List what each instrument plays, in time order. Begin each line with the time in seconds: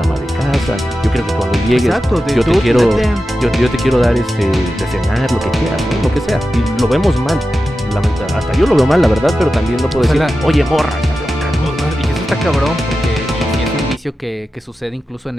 0.04 picked electric bass E1, tine electric piano E3 B3 E4 G4 B4, analog synth pad G4 B4 E5 B5, kick, closed hi-hat
0.16 closed hi-hat
0.29 picked electric bass E2, closed hi-hat
0.41 picked electric bass B1, closed hi-hat
0.54 picked electric bass E1, kick, snare, closed hi-hat
0.66 closed hi-hat
0.79 picked electric bass E1, closed hi-hat
0.91 picked electric bass E1, closed hi-hat
1.04 picked electric bass E2, kick, closed hi-hat
1.16 snare, closed hi-hat
1.29 picked electric bass E2, tine electric piano E3 B3 E4 G4 B4, closed hi-hat
1.41 picked electric bass E2, closed hi-hat
1.54 picked electric bass E1, kick, snare, closed hi-hat
1.66 closed hi-hat
1.79 picked electric bass E1, closed hi-hat
1.91 picked electric bass E1, closed hi-hat
2.04 picked electric bass A1, tine electric piano A2 C4 E4 A4 C5, analog synth pad A4 C5 C6, kick, closed hi-hat
2.16 closed hi-hat
2.29 picked electric bass A1, closed hi-hat
2.41 picked electric bass A1, closed hi-hat
2.54 picked electric bass A1, kick, snare, closed hi-hat
2.66 closed hi-hat
2.79 picked electric bass A1, closed hi-hat
2.91 picked electric bass A1, closed hi-hat
3.04 picked electric bass A1, kick, closed hi-hat
3.16 closed hi-hat
3.29 picked electric bass A1, tine electric piano A2 C4 E4 A4 C5, closed hi-hat
3.41 picked electric bass A1, closed hi-hat
3.54 picked electric bass A2, kick, snare, closed hi-hat
3.66 closed hi-hat
3.79 picked electric bass A1, closed hi-hat
3.91 picked electric bass A1, closed hi-hat
4.03 picked electric bass A1, tine electric piano A2 C4 E4 A4 C5, analog synth pad B5, kick, closed hi-hat
4.16 closed hi-hat
4.28 picked electric bass A2, closed hi-hat
4.41 picked electric bass E2, closed hi-hat
4.54 picked electric bass A1, kick, snare, closed hi-hat
4.66 closed hi-hat
4.79 picked electric bass A1, closed hi-hat
4.91 picked electric bass A1, closed hi-hat
5.04 picked electric bass A2, kick, closed hi-hat
5.16 snare, closed hi-hat
5.29 picked electric bass E1, tine electric piano A2 C4 E4 A4 E5, closed hi-hat
5.41 picked electric bass E1, tine electric piano A2 C4 E4 A4 D5, closed hi-hat
5.54 picked electric bass A1, kick, snare, closed hi-hat
5.66 snare, closed hi-hat
5.79 picked electric bass A1, snare, closed hi-hat
5.91 picked electric bass A1, snare, closed hi-hat
6.03 picked electric bass G1, tine electric piano G2 B3 D4 G4 B4, analog synth pad G4 B4 D5 B5, kick, snare, closed hi-hat
6.16 closed hi-hat
6.29 picked electric bass G1, closed hi-hat, high tom
6.41 picked electric bass G1, closed hi-hat
6.54 picked electric bass G1, kick, snare, closed hi-hat
6.66 closed hi-hat
6.79 picked electric bass G1, closed hi-hat
6.91 picked electric bass G1, closed hi-hat
7.04 picked electric bass G1, kick, snare, closed hi-hat
7.16 closed hi-hat
7.29 picked electric bass G1, tine electric piano G2 B3 D4 G4 B4, closed hi-hat
7.41 picked electric bass G1, closed hi-hat
7.54 picked electric bass G2, kick, snare, closed hi-hat
7.66 closed hi-hat, high tom
7.79 picked electric bass G1, closed hi-hat
7.91 picked electric bass G1, closed hi-hat
8.04 picked electric bass E1, tine electric piano E3 B3 E4 G#4 B4, analog synth pad G#4 B4 E5, kick, snare, closed hi-hat
8.16 closed hi-hat
8.29 picked electric bass E2, closed hi-hat, high tom
8.41 picked electric bass B1, closed hi-hat
8.54 picked electric bass E1, kick, snare, closed hi-hat
8.66 closed hi-hat
8.79 picked electric bass E1, closed hi-hat
8.91 picked electric bass E1, closed hi-hat
9.04 picked electric bass E2, kick, snare, closed hi-hat, high tom
9.16 closed hi-hat
9.29 picked electric bass E2, tine electric piano E3 B3 E4 G#4 B4, closed hi-hat, high tom
9.41 picked electric bass E2, closed hi-hat
9.54 picked electric bass E1, kick, snare, closed hi-hat
9.66 closed hi-hat
9.78 picked electric bass E1, closed hi-hat
9.91 picked electric bass E1, closed hi-hat, high tom
10.04 picked electric bass D2, tine electric piano D3 D4 F4 A4 D5, analog synth pad A4 D5 F5 D6, kick, snare, closed hi-hat
10.16 closed hi-hat
10.28 picked electric bass D2, snare, closed hi-hat, high tom
10.41 picked electric bass D2, closed hi-hat
10.54 picked electric bass D2, kick, snare, closed hi-hat
10.66 closed hi-hat
10.78 picked electric bass D2, snare, closed hi-hat
10.91 picked electric bass D2, closed hi-hat
11.04 picked electric bass D2, kick, snare, closed hi-hat
11.16 closed hi-hat
11.29 picked electric bass D2, tine electric piano D3 D4 F4 A4 D5, snare, closed hi-hat
11.41 picked electric bass D2, closed hi-hat
11.54 picked electric bass A1, kick, snare, closed hi-hat
11.66 closed hi-hat, high tom
11.79 picked electric bass D2, snare, closed hi-hat
11.91 picked electric bass D2, closed hi-hat
12.04 picked electric bass A1, tine electric piano A2 C4 E4 A4 C5, analog synth pad C5 E5 C6, kick, snare, closed hi-hat
12.16 snare, closed hi-hat
12.29 picked electric bass A2, snare, closed hi-hat, high tom
12.41 picked electric bass E2, snare, closed hi-hat
12.54 picked electric bass A1, kick, snare, closed hi-hat
12.66 snare, closed hi-hat
12.79 picked electric bass A1, snare, closed hi-hat
12.91 picked electric bass A1, snare, closed hi-hat
13.04 picked electric bass A2, kick, snare, closed hi-hat, high tom
13.16 snare, closed hi-hat
13.29 picked electric bass A1, tine electric piano A2 C4 E4 A4 E5, snare, closed hi-hat, high tom
13.41 picked electric bass E2, tine electric piano A2 C4 E4 A4 D5, snare, closed hi-hat
13.54 picked electric bass A1, kick, snare, closed hi-hat
13.66 snare, closed hi-hat
13.79 picked electric bass A1, snare, closed hi-hat
13.91 picked electric bass A1, snare, closed hi-hat, high tom